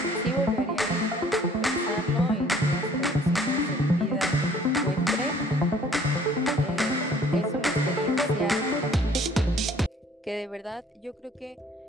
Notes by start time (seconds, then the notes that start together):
0.04 F4
0.15 A4
0.26 F3
0.37 F3
0.47 A3
0.58 C4
0.69 F4
0.79 A4, clap
0.90 F3
1.01 A3
1.11 F5
1.22 F4
1.33 A4, clap
1.44 F3
1.54 A3
1.65 C4, clap
1.76 F4
1.86 A4
1.97 F3
2.08 D3
2.19 F3
2.29 A3
2.40 C4
2.51 D4, clap
2.61 D3
2.72 F3
2.83 A4
2.94 C4
3.04 D4, clap
3.15 D3
3.26 F3
3.36 A3, clap
3.47 C4
3.58 D4
3.68 D3
3.79 D3
3.90 F3
4.01 A3
4.11 C4
4.22 D4, clap
4.33 D3
4.43 F3
4.54 A4
4.65 C4
4.76 D4, clap
4.86 D3
4.97 F3
5.08 A3, clap
5.18 C4
5.29 D4
5.40 D3
5.51 D3
5.61 F3
5.72 A3
5.83 C4
5.94 D4, clap
6.04 D3
6.15 F3
6.26 A4
6.36 C4
6.47 D4, clap
6.58 D3
6.69 F3
6.79 A3, clap
6.90 C4
7.01 D4
7.11 D3
7.22 D3
7.33 F3
7.43 A3
7.54 C4
7.65 D4, clap
7.76 D3
7.86 F3
7.97 A4
8.08 C4
8.19 D4, clap
8.29 D3
8.40 F3
8.51 A3, clap
8.61 C4
8.72 D4
8.83 D3
8.93 F3, kick, snare, closed hi-hat
9.04 A3
9.15 C4, open hi-hat
9.26 F4, closed hi-hat
9.36 A4, kick, snare, closed hi-hat
9.47 F3
9.58 A3, open hi-hat
9.68 F5, closed hi-hat
9.79 F4, kick, snare, closed hi-hat